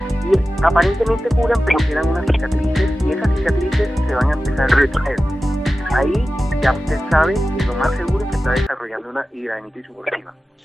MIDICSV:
0, 0, Header, 1, 6, 480
1, 0, Start_track
1, 0, Key_signature, 1, "major"
1, 0, Tempo, 483871
1, 1297, Time_signature, 4, 2, 24, 8
1, 8598, End_track
2, 0, Start_track
2, 0, Title_t, "Analog polysynth"
2, 0, Program_c, 0, 90
2, 0, Note_on_c, 0, 71, 93
2, 304, Note_off_c, 0, 71, 0
2, 454, Note_on_c, 0, 67, 86
2, 620, Note_off_c, 0, 67, 0
2, 694, Note_on_c, 0, 67, 98
2, 942, Note_off_c, 0, 67, 0
2, 1056, Note_on_c, 0, 69, 89
2, 1221, Note_off_c, 0, 69, 0
2, 1298, Note_on_c, 0, 63, 95
2, 1462, Note_off_c, 0, 63, 0
2, 1536, Note_on_c, 0, 63, 92
2, 1783, Note_off_c, 0, 63, 0
2, 1898, Note_on_c, 0, 67, 94
2, 2226, Note_off_c, 0, 67, 0
2, 2375, Note_on_c, 0, 63, 86
2, 2540, Note_off_c, 0, 63, 0
2, 2615, Note_on_c, 0, 63, 99
2, 2863, Note_off_c, 0, 63, 0
2, 2975, Note_on_c, 0, 66, 90
2, 3140, Note_off_c, 0, 66, 0
2, 3214, Note_on_c, 0, 67, 98
2, 3380, Note_off_c, 0, 67, 0
2, 3456, Note_on_c, 0, 67, 97
2, 3703, Note_off_c, 0, 67, 0
2, 3816, Note_on_c, 0, 71, 92
2, 4146, Note_off_c, 0, 71, 0
2, 4294, Note_on_c, 0, 67, 85
2, 4460, Note_off_c, 0, 67, 0
2, 4538, Note_on_c, 0, 71, 95
2, 4784, Note_off_c, 0, 71, 0
2, 4896, Note_on_c, 0, 72, 87
2, 5061, Note_off_c, 0, 72, 0
2, 5137, Note_on_c, 0, 62, 97
2, 5301, Note_off_c, 0, 62, 0
2, 5376, Note_on_c, 0, 62, 93
2, 5623, Note_off_c, 0, 62, 0
2, 5736, Note_on_c, 0, 66, 98
2, 6066, Note_off_c, 0, 66, 0
2, 6216, Note_on_c, 0, 62, 89
2, 6381, Note_off_c, 0, 62, 0
2, 6455, Note_on_c, 0, 62, 97
2, 6703, Note_off_c, 0, 62, 0
2, 6813, Note_on_c, 0, 64, 88
2, 6980, Note_off_c, 0, 64, 0
2, 7055, Note_on_c, 0, 67, 96
2, 7220, Note_off_c, 0, 67, 0
2, 7294, Note_on_c, 0, 67, 92
2, 7542, Note_off_c, 0, 67, 0
2, 7656, Note_on_c, 0, 71, 97
2, 7985, Note_off_c, 0, 71, 0
2, 8136, Note_on_c, 0, 67, 84
2, 8301, Note_off_c, 0, 67, 0
2, 8375, Note_on_c, 0, 67, 96
2, 8598, Note_off_c, 0, 67, 0
2, 8598, End_track
3, 0, Start_track
3, 0, Title_t, "String section"
3, 0, Program_c, 1, 48
3, 0, Note_on_c, 1, 55, 74
3, 0, Note_on_c, 1, 59, 70
3, 0, Note_on_c, 1, 62, 84
3, 1259, Note_off_c, 1, 59, 0
3, 1260, Note_off_c, 1, 62, 0
3, 1295, Note_on_c, 1, 63, 83
3, 1296, Note_on_c, 1, 60, 71
3, 5098, Note_off_c, 1, 55, 0
3, 5098, Note_off_c, 1, 60, 0
3, 5098, Note_off_c, 1, 63, 0
3, 5133, Note_on_c, 1, 55, 77
3, 5133, Note_on_c, 1, 62, 86
3, 5134, Note_on_c, 1, 59, 70
3, 8598, Note_off_c, 1, 55, 0
3, 8598, Note_off_c, 1, 59, 0
3, 8598, Note_off_c, 1, 62, 0
3, 8598, End_track
4, 0, Start_track
4, 0, Title_t, "Clean electric guitar"
4, 0, Program_c, 2, 27
4, 5136, Note_on_c, 2, 55, 77
4, 5250, Note_off_c, 2, 55, 0
4, 5377, Note_on_c, 2, 59, 74
4, 5481, Note_off_c, 2, 59, 0
4, 5497, Note_on_c, 2, 62, 73
4, 5601, Note_off_c, 2, 62, 0
4, 5617, Note_on_c, 2, 55, 78
4, 5731, Note_off_c, 2, 55, 0
4, 5857, Note_on_c, 2, 59, 73
4, 5961, Note_off_c, 2, 59, 0
4, 5976, Note_on_c, 2, 62, 74
4, 6081, Note_off_c, 2, 62, 0
4, 6096, Note_on_c, 2, 55, 79
4, 6210, Note_off_c, 2, 55, 0
4, 6336, Note_on_c, 2, 59, 73
4, 6441, Note_off_c, 2, 59, 0
4, 6456, Note_on_c, 2, 62, 75
4, 6561, Note_off_c, 2, 62, 0
4, 6577, Note_on_c, 2, 55, 85
4, 6691, Note_off_c, 2, 55, 0
4, 6816, Note_on_c, 2, 59, 73
4, 6921, Note_off_c, 2, 59, 0
4, 6937, Note_on_c, 2, 62, 75
4, 7041, Note_off_c, 2, 62, 0
4, 7057, Note_on_c, 2, 55, 76
4, 7171, Note_off_c, 2, 55, 0
4, 7298, Note_on_c, 2, 59, 74
4, 7402, Note_off_c, 2, 59, 0
4, 7417, Note_on_c, 2, 62, 73
4, 7521, Note_off_c, 2, 62, 0
4, 7537, Note_on_c, 2, 55, 82
4, 7651, Note_off_c, 2, 55, 0
4, 7777, Note_on_c, 2, 59, 75
4, 7881, Note_off_c, 2, 59, 0
4, 7896, Note_on_c, 2, 62, 73
4, 8001, Note_off_c, 2, 62, 0
4, 8016, Note_on_c, 2, 55, 75
4, 8130, Note_off_c, 2, 55, 0
4, 8257, Note_on_c, 2, 59, 74
4, 8361, Note_off_c, 2, 59, 0
4, 8377, Note_on_c, 2, 62, 74
4, 8481, Note_off_c, 2, 62, 0
4, 8496, Note_on_c, 2, 55, 82
4, 8598, Note_off_c, 2, 55, 0
4, 8598, End_track
5, 0, Start_track
5, 0, Title_t, "Analog synth bass"
5, 0, Program_c, 3, 38
5, 96, Note_on_c, 3, 31, 79
5, 282, Note_off_c, 3, 31, 0
5, 337, Note_on_c, 3, 31, 78
5, 430, Note_off_c, 3, 31, 0
5, 575, Note_on_c, 3, 31, 98
5, 669, Note_off_c, 3, 31, 0
5, 696, Note_on_c, 3, 31, 81
5, 789, Note_off_c, 3, 31, 0
5, 818, Note_on_c, 3, 31, 84
5, 1003, Note_off_c, 3, 31, 0
5, 1055, Note_on_c, 3, 31, 80
5, 1149, Note_off_c, 3, 31, 0
5, 1297, Note_on_c, 3, 36, 94
5, 1483, Note_off_c, 3, 36, 0
5, 1536, Note_on_c, 3, 36, 97
5, 1722, Note_off_c, 3, 36, 0
5, 1777, Note_on_c, 3, 36, 81
5, 1870, Note_off_c, 3, 36, 0
5, 2017, Note_on_c, 3, 36, 82
5, 2202, Note_off_c, 3, 36, 0
5, 2258, Note_on_c, 3, 36, 80
5, 2350, Note_off_c, 3, 36, 0
5, 2496, Note_on_c, 3, 36, 98
5, 2589, Note_off_c, 3, 36, 0
5, 2617, Note_on_c, 3, 36, 80
5, 2710, Note_off_c, 3, 36, 0
5, 2737, Note_on_c, 3, 36, 85
5, 2923, Note_off_c, 3, 36, 0
5, 2976, Note_on_c, 3, 36, 82
5, 3069, Note_off_c, 3, 36, 0
5, 3218, Note_on_c, 3, 36, 94
5, 3403, Note_off_c, 3, 36, 0
5, 3457, Note_on_c, 3, 36, 94
5, 3643, Note_off_c, 3, 36, 0
5, 3697, Note_on_c, 3, 36, 79
5, 3790, Note_off_c, 3, 36, 0
5, 3936, Note_on_c, 3, 36, 81
5, 4122, Note_off_c, 3, 36, 0
5, 4177, Note_on_c, 3, 36, 80
5, 4270, Note_off_c, 3, 36, 0
5, 4416, Note_on_c, 3, 31, 86
5, 4509, Note_off_c, 3, 31, 0
5, 4536, Note_on_c, 3, 31, 88
5, 4629, Note_off_c, 3, 31, 0
5, 4657, Note_on_c, 3, 36, 91
5, 4842, Note_off_c, 3, 36, 0
5, 4896, Note_on_c, 3, 31, 90
5, 5082, Note_off_c, 3, 31, 0
5, 5137, Note_on_c, 3, 31, 97
5, 5323, Note_off_c, 3, 31, 0
5, 5377, Note_on_c, 3, 31, 96
5, 5562, Note_off_c, 3, 31, 0
5, 5617, Note_on_c, 3, 31, 80
5, 5709, Note_off_c, 3, 31, 0
5, 5856, Note_on_c, 3, 31, 81
5, 6042, Note_off_c, 3, 31, 0
5, 6097, Note_on_c, 3, 31, 81
5, 6190, Note_off_c, 3, 31, 0
5, 6335, Note_on_c, 3, 31, 97
5, 6428, Note_off_c, 3, 31, 0
5, 6455, Note_on_c, 3, 31, 78
5, 6549, Note_off_c, 3, 31, 0
5, 6577, Note_on_c, 3, 31, 85
5, 6763, Note_off_c, 3, 31, 0
5, 6816, Note_on_c, 3, 31, 83
5, 6909, Note_off_c, 3, 31, 0
5, 7056, Note_on_c, 3, 31, 96
5, 7242, Note_off_c, 3, 31, 0
5, 7297, Note_on_c, 3, 31, 96
5, 7482, Note_off_c, 3, 31, 0
5, 7537, Note_on_c, 3, 31, 81
5, 7630, Note_off_c, 3, 31, 0
5, 7777, Note_on_c, 3, 31, 82
5, 7963, Note_off_c, 3, 31, 0
5, 8017, Note_on_c, 3, 31, 81
5, 8110, Note_off_c, 3, 31, 0
5, 8257, Note_on_c, 3, 31, 98
5, 8350, Note_off_c, 3, 31, 0
5, 8376, Note_on_c, 3, 31, 80
5, 8469, Note_off_c, 3, 31, 0
5, 8498, Note_on_c, 3, 31, 88
5, 8598, Note_off_c, 3, 31, 0
5, 8598, End_track
6, 0, Start_track
6, 0, Title_t, "Drums"
6, 96, Note_on_c, 9, 42, 91
6, 195, Note_off_c, 9, 42, 0
6, 215, Note_on_c, 9, 42, 38
6, 314, Note_off_c, 9, 42, 0
6, 335, Note_on_c, 9, 42, 63
6, 337, Note_on_c, 9, 36, 119
6, 434, Note_off_c, 9, 42, 0
6, 436, Note_off_c, 9, 36, 0
6, 455, Note_on_c, 9, 42, 38
6, 554, Note_off_c, 9, 42, 0
6, 575, Note_on_c, 9, 42, 91
6, 674, Note_off_c, 9, 42, 0
6, 695, Note_on_c, 9, 42, 39
6, 794, Note_off_c, 9, 42, 0
6, 815, Note_on_c, 9, 39, 115
6, 815, Note_on_c, 9, 42, 63
6, 817, Note_on_c, 9, 36, 123
6, 915, Note_off_c, 9, 39, 0
6, 915, Note_off_c, 9, 42, 0
6, 917, Note_off_c, 9, 36, 0
6, 936, Note_on_c, 9, 42, 37
6, 1035, Note_off_c, 9, 42, 0
6, 1056, Note_on_c, 9, 42, 94
6, 1155, Note_off_c, 9, 42, 0
6, 1177, Note_on_c, 9, 42, 40
6, 1276, Note_off_c, 9, 42, 0
6, 1296, Note_on_c, 9, 42, 61
6, 1297, Note_on_c, 9, 36, 122
6, 1395, Note_off_c, 9, 42, 0
6, 1397, Note_off_c, 9, 36, 0
6, 1417, Note_on_c, 9, 42, 37
6, 1516, Note_off_c, 9, 42, 0
6, 1536, Note_on_c, 9, 42, 88
6, 1635, Note_off_c, 9, 42, 0
6, 1656, Note_on_c, 9, 42, 37
6, 1756, Note_off_c, 9, 42, 0
6, 1776, Note_on_c, 9, 39, 125
6, 1776, Note_on_c, 9, 42, 63
6, 1777, Note_on_c, 9, 36, 121
6, 1875, Note_off_c, 9, 39, 0
6, 1875, Note_off_c, 9, 42, 0
6, 1876, Note_off_c, 9, 36, 0
6, 1897, Note_on_c, 9, 42, 37
6, 1996, Note_off_c, 9, 42, 0
6, 2017, Note_on_c, 9, 42, 88
6, 2116, Note_off_c, 9, 42, 0
6, 2136, Note_on_c, 9, 42, 37
6, 2235, Note_off_c, 9, 42, 0
6, 2257, Note_on_c, 9, 42, 61
6, 2258, Note_on_c, 9, 36, 122
6, 2356, Note_off_c, 9, 42, 0
6, 2357, Note_off_c, 9, 36, 0
6, 2377, Note_on_c, 9, 42, 37
6, 2476, Note_off_c, 9, 42, 0
6, 2497, Note_on_c, 9, 42, 85
6, 2596, Note_off_c, 9, 42, 0
6, 2617, Note_on_c, 9, 42, 38
6, 2716, Note_off_c, 9, 42, 0
6, 2737, Note_on_c, 9, 36, 120
6, 2737, Note_on_c, 9, 39, 118
6, 2737, Note_on_c, 9, 42, 61
6, 2836, Note_off_c, 9, 39, 0
6, 2836, Note_off_c, 9, 42, 0
6, 2837, Note_off_c, 9, 36, 0
6, 2856, Note_on_c, 9, 42, 38
6, 2956, Note_off_c, 9, 42, 0
6, 2976, Note_on_c, 9, 42, 89
6, 3075, Note_off_c, 9, 42, 0
6, 3097, Note_on_c, 9, 42, 38
6, 3196, Note_off_c, 9, 42, 0
6, 3217, Note_on_c, 9, 42, 61
6, 3218, Note_on_c, 9, 36, 124
6, 3316, Note_off_c, 9, 42, 0
6, 3317, Note_off_c, 9, 36, 0
6, 3337, Note_on_c, 9, 39, 37
6, 3337, Note_on_c, 9, 42, 35
6, 3436, Note_off_c, 9, 39, 0
6, 3436, Note_off_c, 9, 42, 0
6, 3458, Note_on_c, 9, 36, 63
6, 3458, Note_on_c, 9, 42, 82
6, 3557, Note_off_c, 9, 36, 0
6, 3557, Note_off_c, 9, 42, 0
6, 3578, Note_on_c, 9, 42, 37
6, 3677, Note_off_c, 9, 42, 0
6, 3696, Note_on_c, 9, 39, 120
6, 3696, Note_on_c, 9, 42, 64
6, 3697, Note_on_c, 9, 36, 116
6, 3795, Note_off_c, 9, 39, 0
6, 3795, Note_off_c, 9, 42, 0
6, 3796, Note_off_c, 9, 36, 0
6, 3817, Note_on_c, 9, 42, 37
6, 3916, Note_off_c, 9, 42, 0
6, 3937, Note_on_c, 9, 42, 86
6, 4036, Note_off_c, 9, 42, 0
6, 4056, Note_on_c, 9, 42, 38
6, 4156, Note_off_c, 9, 42, 0
6, 4176, Note_on_c, 9, 42, 62
6, 4177, Note_on_c, 9, 36, 119
6, 4275, Note_off_c, 9, 42, 0
6, 4276, Note_off_c, 9, 36, 0
6, 4296, Note_on_c, 9, 42, 35
6, 4396, Note_off_c, 9, 42, 0
6, 4416, Note_on_c, 9, 42, 87
6, 4515, Note_off_c, 9, 42, 0
6, 4536, Note_on_c, 9, 42, 38
6, 4635, Note_off_c, 9, 42, 0
6, 4656, Note_on_c, 9, 39, 119
6, 4656, Note_on_c, 9, 42, 60
6, 4657, Note_on_c, 9, 36, 124
6, 4755, Note_off_c, 9, 39, 0
6, 4755, Note_off_c, 9, 42, 0
6, 4756, Note_off_c, 9, 36, 0
6, 4776, Note_on_c, 9, 42, 34
6, 4875, Note_off_c, 9, 42, 0
6, 4896, Note_on_c, 9, 42, 87
6, 4996, Note_off_c, 9, 42, 0
6, 5016, Note_on_c, 9, 42, 36
6, 5115, Note_off_c, 9, 42, 0
6, 5136, Note_on_c, 9, 42, 62
6, 5137, Note_on_c, 9, 36, 118
6, 5235, Note_off_c, 9, 42, 0
6, 5236, Note_off_c, 9, 36, 0
6, 5255, Note_on_c, 9, 42, 36
6, 5354, Note_off_c, 9, 42, 0
6, 5375, Note_on_c, 9, 46, 102
6, 5474, Note_off_c, 9, 46, 0
6, 5495, Note_on_c, 9, 42, 37
6, 5595, Note_off_c, 9, 42, 0
6, 5616, Note_on_c, 9, 39, 114
6, 5616, Note_on_c, 9, 42, 63
6, 5617, Note_on_c, 9, 36, 117
6, 5715, Note_off_c, 9, 39, 0
6, 5715, Note_off_c, 9, 42, 0
6, 5716, Note_off_c, 9, 36, 0
6, 5735, Note_on_c, 9, 42, 38
6, 5835, Note_off_c, 9, 42, 0
6, 5855, Note_on_c, 9, 46, 101
6, 5954, Note_off_c, 9, 46, 0
6, 5976, Note_on_c, 9, 42, 36
6, 6075, Note_off_c, 9, 42, 0
6, 6096, Note_on_c, 9, 42, 61
6, 6097, Note_on_c, 9, 36, 110
6, 6195, Note_off_c, 9, 42, 0
6, 6196, Note_off_c, 9, 36, 0
6, 6216, Note_on_c, 9, 42, 37
6, 6315, Note_off_c, 9, 42, 0
6, 6336, Note_on_c, 9, 46, 105
6, 6435, Note_off_c, 9, 46, 0
6, 6457, Note_on_c, 9, 42, 37
6, 6556, Note_off_c, 9, 42, 0
6, 6577, Note_on_c, 9, 36, 118
6, 6577, Note_on_c, 9, 39, 114
6, 6577, Note_on_c, 9, 42, 61
6, 6676, Note_off_c, 9, 36, 0
6, 6676, Note_off_c, 9, 39, 0
6, 6676, Note_off_c, 9, 42, 0
6, 6698, Note_on_c, 9, 42, 35
6, 6797, Note_off_c, 9, 42, 0
6, 6817, Note_on_c, 9, 46, 108
6, 6916, Note_off_c, 9, 46, 0
6, 6938, Note_on_c, 9, 42, 37
6, 7037, Note_off_c, 9, 42, 0
6, 7057, Note_on_c, 9, 36, 116
6, 7057, Note_on_c, 9, 42, 62
6, 7156, Note_off_c, 9, 36, 0
6, 7156, Note_off_c, 9, 42, 0
6, 7177, Note_on_c, 9, 39, 34
6, 7177, Note_on_c, 9, 42, 39
6, 7276, Note_off_c, 9, 39, 0
6, 7276, Note_off_c, 9, 42, 0
6, 7296, Note_on_c, 9, 46, 105
6, 7395, Note_off_c, 9, 46, 0
6, 7416, Note_on_c, 9, 42, 39
6, 7515, Note_off_c, 9, 42, 0
6, 7536, Note_on_c, 9, 39, 112
6, 7536, Note_on_c, 9, 42, 65
6, 7537, Note_on_c, 9, 36, 110
6, 7635, Note_off_c, 9, 39, 0
6, 7635, Note_off_c, 9, 42, 0
6, 7636, Note_off_c, 9, 36, 0
6, 7655, Note_on_c, 9, 42, 39
6, 7754, Note_off_c, 9, 42, 0
6, 7775, Note_on_c, 9, 46, 106
6, 7875, Note_off_c, 9, 46, 0
6, 7896, Note_on_c, 9, 42, 38
6, 7995, Note_off_c, 9, 42, 0
6, 8016, Note_on_c, 9, 42, 63
6, 8017, Note_on_c, 9, 36, 110
6, 8115, Note_off_c, 9, 42, 0
6, 8116, Note_off_c, 9, 36, 0
6, 8135, Note_on_c, 9, 42, 38
6, 8235, Note_off_c, 9, 42, 0
6, 8256, Note_on_c, 9, 46, 107
6, 8355, Note_off_c, 9, 46, 0
6, 8376, Note_on_c, 9, 42, 39
6, 8475, Note_off_c, 9, 42, 0
6, 8496, Note_on_c, 9, 39, 114
6, 8496, Note_on_c, 9, 42, 64
6, 8497, Note_on_c, 9, 36, 116
6, 8596, Note_off_c, 9, 36, 0
6, 8596, Note_off_c, 9, 39, 0
6, 8596, Note_off_c, 9, 42, 0
6, 8598, End_track
0, 0, End_of_file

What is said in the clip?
y aparentemente curan, pero quedan unas cicatrices y esas cicatrices se van a empezar a retraer. Ahí ya usted sabe que lo más seguro es que está desarrollando una hidradenitis supurativa.